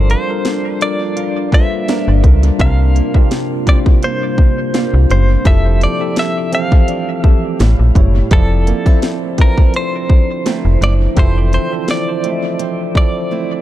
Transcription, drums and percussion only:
0.10 closed hi-hat medium
0.45 snare loud
0.45 closed hi-hat medium
0.81 closed hi-hat medium
1.17 closed hi-hat medium
1.52 kick loud
1.88 snare loud
1.88 closed hi-hat medium
2.24 kick medium
2.24 closed hi-hat medium
2.43 closed hi-hat medium
2.59 kick loud
2.59 closed hi-hat medium
2.96 closed hi-hat medium
3.14 kick medium
3.31 snare loud
3.31 closed hi-hat medium
3.67 kick loud
3.67 closed hi-hat medium
3.86 kick loud
4.03 closed hi-hat medium
4.38 kick loud
4.74 snare loud
4.74 closed hi-hat medium
5.11 closed hi-hat medium
5.45 kick loud
5.45 closed hi-hat medium
5.81 closed hi-hat medium
6.16 snare loud
6.16 closed hi-hat medium
6.53 closed hi-hat medium
6.72 kick loud
6.88 closed hi-hat medium
7.24 kick loud
7.60 snare loud
7.60 closed hi-hat medium
7.95 kick medium
7.95 closed hi-hat medium
8.31 kick loud
8.31 closed hi-hat medium
8.67 closed hi-hat medium
8.86 kick loud
9.02 snare loud
9.02 closed hi-hat medium
9.38 kick medium
9.38 closed hi-hat medium
9.58 kick loud
9.74 closed hi-hat medium
10.10 kick loud
10.46 snare loud
10.46 closed hi-hat medium
10.82 closed hi-hat medium
11.17 kick loud
11.17 closed hi-hat medium
11.53 closed hi-hat medium
11.88 snare loud
11.88 closed hi-hat medium
12.24 closed hi-hat medium
12.59 closed hi-hat medium
12.95 kick loud

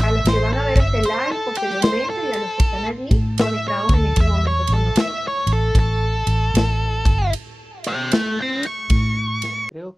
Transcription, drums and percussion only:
0.00 snare soft
0.25 snare loud
0.25 ride medium
0.76 kick medium
0.76 ride medium
1.03 ride medium
1.55 ride medium
1.70 snare soft
1.82 snare loud
1.82 ride medium
2.33 ride medium
2.60 kick loud
2.60 ride medium
3.11 kick loud
3.11 ride medium
3.38 snare loud
3.38 ride medium
3.89 kick medium
3.89 ride medium
4.16 kick loud
4.16 ride medium
4.67 ride medium
4.96 snare loud
4.96 ride medium
5.47 ride medium
5.75 kick loud
5.75 ride medium
6.27 ride medium
6.55 snare loud
6.55 ride medium
7.05 kick loud
7.05 ride medium
7.33 ride medium
7.84 ride medium
8.11 snare loud
8.11 ride medium
8.63 ride medium
8.90 kick loud
8.90 ride medium
9.42 snare soft
9.42 ride medium

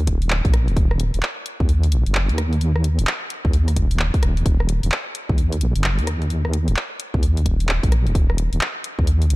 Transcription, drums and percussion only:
0.07 kick medium
0.07 closed hi-hat loud
0.22 closed hi-hat medium
0.30 clap loud
0.45 kick loud
0.45 closed hi-hat soft
0.54 cross-stick medium
0.54 closed hi-hat loud
0.68 closed hi-hat soft
0.77 kick loud
0.77 closed hi-hat medium
0.91 cross-stick medium
1.00 closed hi-hat loud
1.14 closed hi-hat medium
1.23 clap loud
1.46 closed hi-hat loud
1.60 kick loud
1.69 closed hi-hat medium
1.83 closed hi-hat medium
1.92 closed hi-hat loud
2.06 closed hi-hat medium
2.15 clap loud
2.29 closed hi-hat soft
2.38 cross-stick medium
2.38 closed hi-hat loud
2.53 closed hi-hat soft
2.61 closed hi-hat medium
2.76 cross-stick medium
2.84 closed hi-hat loud
2.99 closed hi-hat medium
3.07 clap loud
3.30 closed hi-hat loud
3.45 kick loud
3.53 closed hi-hat medium
3.68 cross-stick soft
3.68 closed hi-hat medium
3.76 kick medium
3.76 closed hi-hat loud
3.91 closed hi-hat medium
3.99 clap loud
4.14 kick loud
4.14 closed hi-hat soft
4.23 cross-stick medium
4.23 closed hi-hat loud
4.37 closed hi-hat soft
4.46 kick loud
4.46 closed hi-hat medium
4.60 cross-stick medium
4.69 closed hi-hat loud
4.83 closed hi-hat medium
4.92 clap loud
5.15 closed hi-hat loud
5.29 kick loud
5.38 closed hi-hat medium
5.52 closed hi-hat medium
5.61 closed hi-hat loud
5.76 closed hi-hat medium
5.84 clap loud
5.99 closed hi-hat medium
6.07 cross-stick medium
6.07 closed hi-hat loud
6.22 closed hi-hat soft
6.30 closed hi-hat medium
6.45 cross-stick medium
6.53 closed hi-hat loud
6.68 closed hi-hat medium
6.77 clap loud
7.00 closed hi-hat loud
7.14 kick loud
7.23 closed hi-hat medium
7.37 closed hi-hat medium
7.46 kick medium
7.46 closed hi-hat loud
7.60 closed hi-hat medium
7.69 clap loud
7.83 kick loud
7.83 closed hi-hat medium
7.92 cross-stick medium
7.92 closed hi-hat loud
8.07 closed hi-hat soft
8.15 kick loud
8.15 closed hi-hat medium
8.30 cross-stick medium
8.38 closed hi-hat loud
8.53 closed hi-hat medium
8.61 clap loud
8.84 closed hi-hat loud
8.99 kick loud
9.07 closed hi-hat medium
9.22 closed hi-hat medium
9.30 closed hi-hat loud

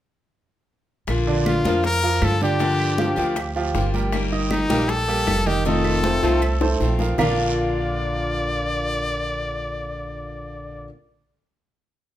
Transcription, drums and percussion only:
1.08 high bongo medium
1.08 high conga soft
1.08 long guiro medium
1.08 claves medium
1.27 high conga soft
1.46 high bongo medium
1.46 high conga medium
1.46 short guiro medium
1.46 claves medium
1.65 high bongo soft
1.65 high conga medium
1.65 short guiro medium
1.84 high bongo medium
1.84 high conga soft
1.84 long guiro medium
2.03 high bongo soft
2.03 high conga soft
2.22 high bongo medium
2.22 low bongo medium
2.22 high conga medium
2.22 short guiro medium
2.22 claves medium
2.41 high bongo soft
2.41 high conga medium
2.41 short guiro medium
2.60 high bongo medium
2.60 high conga soft
2.60 long guiro medium
2.79 high conga soft
2.79 claves medium
2.98 high bongo medium
2.98 high conga medium
2.98 short guiro medium
3.18 high bongo soft
3.18 high conga soft
3.18 short guiro medium
3.36 high bongo medium
3.36 high conga soft
3.36 long guiro medium
3.36 claves medium
3.55 high bongo soft
3.55 high conga soft
3.75 high bongo medium
3.75 low bongo medium
3.75 high conga soft
3.75 short guiro medium
3.94 high bongo soft
3.94 high conga medium
3.94 short guiro medium
4.12 high bongo medium
4.12 high conga soft
4.12 long guiro medium
4.12 claves medium
4.32 high conga soft
4.50 high bongo medium
4.50 high conga medium
4.50 short guiro medium
4.50 claves medium
4.70 high conga loud
4.70 short guiro medium
4.89 high bongo medium
4.89 high conga soft
4.89 long guiro medium
5.08 high bongo soft
5.08 high conga soft
5.27 high bongo medium
5.27 low bongo medium
5.27 high conga medium
5.27 short guiro medium
5.27 claves medium
5.46 high bongo soft
5.46 high conga medium
5.46 short guiro medium
5.65 high bongo medium
5.65 high conga soft
5.65 long guiro medium
5.84 high bongo medium
5.84 high conga soft
5.84 claves medium
6.04 high bongo medium
6.04 high conga medium
6.04 short guiro medium
6.23 high bongo medium
6.23 short guiro medium
6.42 high conga soft
6.42 long guiro medium
6.42 claves medium
6.61 low bongo loud
6.61 high conga soft
6.80 low bongo medium
6.80 high conga soft
6.80 short guiro medium
6.99 low bongo medium
6.99 high conga medium
6.99 short guiro medium
7.18 low bongo loud
7.18 low conga medium
7.18 long guiro loud
7.18 claves medium

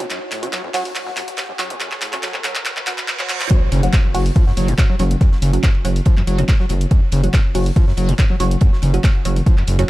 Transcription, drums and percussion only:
0.00 closed hi-hat medium
0.00 mid tom loud
0.10 clap medium
0.10 closed hi-hat medium
0.10 ride medium
0.21 mid tom medium
0.32 snare medium
0.32 clap medium
0.32 open hi-hat loud
0.32 ride medium
0.43 closed hi-hat medium
0.43 mid tom medium
0.53 snare loud
0.53 clap medium
0.53 closed hi-hat medium
0.53 ride medium
0.64 mid tom medium
0.74 clap medium
0.74 open hi-hat loud
0.74 open hi-hat medium
0.85 open hi-hat medium
0.85 mid tom medium
0.95 clap medium
0.95 closed hi-hat medium
0.95 ride medium
1.07 snare medium
1.07 mid tom loud
1.17 clap medium
1.17 open hi-hat loud
1.17 ride medium
1.28 closed hi-hat medium
1.28 mid tom medium
1.37 snare loud
1.37 clap medium
1.37 closed hi-hat medium
1.37 ride medium
1.49 mid tom medium
1.59 snare soft
1.59 clap medium
1.59 open hi-hat loud
1.59 ride medium
1.70 closed hi-hat medium
1.70 mid tom medium
1.80 clap medium
1.80 closed hi-hat medium
1.80 ride medium
1.92 snare medium
1.92 clap medium
1.92 mid tom medium
2.01 clap medium
2.01 open hi-hat loud
2.01 ride medium
2.13 clap medium
2.13 closed hi-hat medium
2.13 mid tom medium
2.13 ride soft
2.23 snare loud
2.23 clap medium
2.23 closed hi-hat medium
2.23 ride medium
2.33 clap medium
2.33 mid tom medium
2.33 ride soft
2.44 clap loud
2.44 open hi-hat loud
2.44 ride medium
2.55 clap medium
2.55 closed hi-hat medium
2.55 mid tom medium
2.65 snare medium
2.65 clap loud
2.65 closed hi-hat medium
2.65 ride medium
2.77 clap medium
2.77 mid tom medium
2.87 clap loud
2.87 open hi-hat loud
2.87 ride medium
2.98 clap medium
2.98 closed hi-hat medium
2.98 mid tom medium
3.07 snare loud
3.07 clap loud
3.07 open hi-hat medium
3.07 ride medium
3.19 snare soft
3.19 clap loud
3.19 mid tom medium
3.29 clap loud
3.29 open hi-hat loud
3.29 ride medium
3.41 clap medium
3.41 closed hi-hat medium
3.41 mid tom medium
3.50 kick loud
3.50 closed hi-hat medium
3.50 mid tom medium
3.50 ride medium
3.72 snare medium
3.72 open hi-hat loud
3.72 ride medium
3.83 closed hi-hat medium
3.93 kick loud
3.93 snare loud
3.93 clap loud
3.93 closed hi-hat medium
3.93 ride medium
4.05 mid tom medium
4.14 open hi-hat medium
4.14 open hi-hat loud
4.26 open hi-hat medium
4.36 kick loud
4.36 closed hi-hat medium
4.36 ride medium
4.47 snare medium
4.57 open hi-hat loud
4.57 mid tom medium
4.57 ride medium
4.68 closed hi-hat medium
4.78 kick loud
4.78 snare loud
4.78 clap loud
4.78 closed hi-hat medium
4.99 snare soft
4.99 open hi-hat loud
4.99 ride medium
5.11 closed hi-hat medium
5.11 mid tom medium
5.21 kick loud
5.21 closed hi-hat medium
5.21 ride medium
5.32 snare medium
5.42 open hi-hat loud
5.42 ride medium
5.53 closed hi-hat medium
5.53 ride soft
5.63 kick loud
5.63 snare loud
5.63 clap loud
5.63 closed hi-hat medium
5.63 mid tom medium
5.63 ride medium
5.75 ride soft
5.85 open hi-hat loud
5.85 ride medium
5.96 open hi-hat medium
6.05 kick loud
6.05 closed hi-hat medium
6.05 ride medium
6.17 clap soft
6.17 mid tom medium
6.27 open hi-hat loud
6.27 ride medium
6.38 closed hi-hat medium
6.38 ride soft
6.48 kick loud
6.48 snare loud
6.48 clap loud
6.48 open hi-hat medium
6.48 ride loud
6.59 snare soft
6.69 open hi-hat loud
6.69 mid tom medium
6.69 ride medium
6.81 closed hi-hat medium
6.91 kick loud
6.91 closed hi-hat medium
6.91 ride medium
7.12 snare medium
7.12 open hi-hat loud
7.12 ride medium
7.24 closed hi-hat medium
7.24 mid tom medium
7.34 kick loud
7.34 snare loud
7.34 clap loud
7.34 closed hi-hat medium
7.34 ride medium
7.55 open hi-hat medium
7.55 open hi-hat loud
7.66 open hi-hat medium
7.76 kick loud
7.76 closed hi-hat medium
7.76 mid tom medium
7.76 ride medium
7.88 snare soft
7.97 open hi-hat loud
7.97 ride medium
8.09 closed hi-hat medium
8.18 kick loud
8.18 snare loud
8.18 clap loud
8.18 closed hi-hat medium
8.18 ride medium
8.30 mid tom medium
8.39 snare soft
8.39 open hi-hat loud
8.39 ride medium
8.51 closed hi-hat medium
8.61 kick loud
8.61 closed hi-hat medium
8.61 ride medium
8.73 snare medium
8.82 open hi-hat loud
8.82 mid tom medium
8.82 ride medium
8.93 closed hi-hat medium
8.93 ride soft
9.03 kick loud
9.03 snare loud
9.03 clap loud
9.03 closed hi-hat medium
9.03 ride medium
9.15 ride soft
9.25 open hi-hat loud
9.25 ride medium
9.36 open hi-hat medium
9.36 mid tom medium
9.46 kick loud
9.46 closed hi-hat medium
9.46 ride medium
9.58 clap soft
9.67 open hi-hat loud
9.67 ride medium
9.78 snare soft
9.78 closed hi-hat medium

